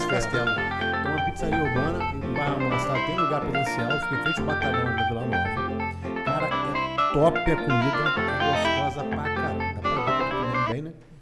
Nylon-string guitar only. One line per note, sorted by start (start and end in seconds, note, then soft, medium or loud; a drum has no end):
0.00 0.12 A#3 soft
0.00 0.11 D4 soft
0.00 0.11 F4 medium
0.31 0.47 F3 medium
0.31 0.47 A#3 medium
0.31 0.48 D4 medium
0.31 0.48 F4 medium
0.55 0.71 F3 medium
0.55 0.72 C4 medium
0.55 0.72 G4 medium
0.55 muted nylon-string guitar stroke medium
0.79 0.92 F3 medium
0.79 0.93 A3 medium
0.79 0.92 C4 medium
0.79 0.90 G4 medium
0.92 1.07 A3 soft
0.92 1.07 C4 medium
0.92 1.06 G4 medium
1.39 1.55 A3 medium
1.39 1.54 C4 medium
1.39 1.54 G4 medium
1.74 1.87 F3 medium
1.74 1.88 A3 medium
1.74 1.87 C4 medium
1.74 1.86 G4 medium
1.87 2.03 A3 soft
1.87 2.02 C4 medium
1.87 2.01 G4 medium
2.21 2.37 F3 medium
2.21 2.38 A3 medium
2.21 2.38 C4 medium
2.21 2.39 G4 medium
2.45 2.61 E3 medium
2.45 2.61 C4 medium
2.45 2.62 D4 medium
2.45 2.62 G4 medium
2.69 2.83 E3 medium
2.69 2.83 C4 medium
2.69 2.82 D4 medium
2.69 2.81 G4 medium
2.82 2.98 C4 soft
2.82 2.97 D4 soft
2.82 2.96 G4 medium
3.29 3.41 C4 soft
3.29 3.41 D4 soft
3.29 3.41 G4 medium
3.40 3.56 F3 medium
3.40 3.57 A#3 medium
3.40 3.57 D4 medium
3.40 3.57 F4 medium
3.65 3.78 F3 medium
3.65 3.78 A#3 medium
3.65 3.77 D4 medium
3.65 3.76 F4 medium
3.77 3.93 A#3 medium
3.77 3.92 D4 medium
3.77 3.92 F4 medium
4.12 4.28 F3 medium
4.12 4.29 D4 medium
4.12 4.29 F4 medium
4.36 4.52 A3 medium
4.36 4.52 C4 medium
4.36 4.52 G4 loud
4.36 muted nylon-string guitar stroke medium
4.60 4.73 F3 medium
4.60 4.74 A3 medium
4.60 4.73 C4 medium
4.60 4.72 G4 medium
4.73 4.88 A3 soft
4.73 4.88 C4 soft
4.73 4.87 G4 medium
5.20 5.36 A3 soft
5.20 5.35 C4 medium
5.20 5.34 G4 medium
5.55 5.68 F3 medium
5.55 5.68 C4 medium
5.55 5.67 G4 medium
5.55 muted nylon-string guitar stroke medium
5.68 5.83 A3 soft
5.68 5.83 C4 medium
5.68 5.82 G4 medium
6.02 6.18 F3 medium
6.02 6.18 A3 medium
6.02 6.19 C4 medium
6.02 6.19 G4 medium
6.26 6.42 E3 medium
6.26 6.42 C4 medium
6.26 6.42 D4 medium
6.26 muted nylon-string guitar stroke medium
6.50 6.63 E3 medium
6.50 6.64 C4 medium
6.50 6.64 D4 medium
6.50 6.61 G4 medium
6.63 6.79 C4 soft
6.63 6.78 D4 soft
6.63 6.77 G4 soft
7.10 7.22 C4 soft
7.10 7.22 D4 medium
7.10 7.22 G4 medium
7.22 7.37 F3 medium
7.22 7.37 A#3 medium
7.22 7.37 D4 medium
7.22 7.38 F4 medium
7.45 7.58 F3 medium
7.45 7.57 D4 medium
7.45 7.56 F4 medium
7.57 7.73 A#3 soft
7.57 7.72 D4 medium
7.57 7.72 F4 medium
7.92 8.08 F3 medium
7.92 8.08 A#3 medium
7.92 8.09 D4 medium
7.92 8.09 F4 medium
8.15 8.31 F3 medium
8.15 8.31 A3 medium
8.15 8.32 C4 medium
8.15 8.32 G4 medium
8.39 8.53 F3 medium
8.39 8.53 A3 medium
8.39 8.52 C4 medium
8.39 8.50 G4 medium
8.51 8.68 A3 soft
8.51 8.67 C4 soft
8.51 8.66 G4 medium
8.99 9.15 A3 medium
8.99 9.15 C4 medium
8.99 9.14 G4 medium
9.34 9.48 F3 medium
9.34 9.48 A3 medium
9.34 9.47 C4 medium
9.34 9.46 G4 medium
9.47 9.63 A3 medium
9.47 9.62 C4 medium
9.47 9.62 G4 medium
9.82 9.98 F3 medium
9.82 9.98 A3 medium
9.82 9.99 C4 medium
9.82 9.99 G4 medium
10.06 10.21 E3 medium
10.06 10.22 C4 medium
10.06 10.22 D4 medium
10.06 10.22 G4 medium
10.30 10.44 C4 medium
10.30 10.43 D4 medium
10.30 10.41 G4 medium
10.30 muted nylon-string guitar stroke medium
10.42 10.58 C4 soft
10.42 10.57 D4 soft
10.42 muted nylon-string guitar stroke medium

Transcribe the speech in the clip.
Castelo. Então a Pizzaria Urbana em Barra Mansa ela tem lugar presencial, fica em frente ao batalhão da Vila Nova. Cara, é top a comida, é gostosa pra caramba. Dá pra ver que eu tô comendo bem, né?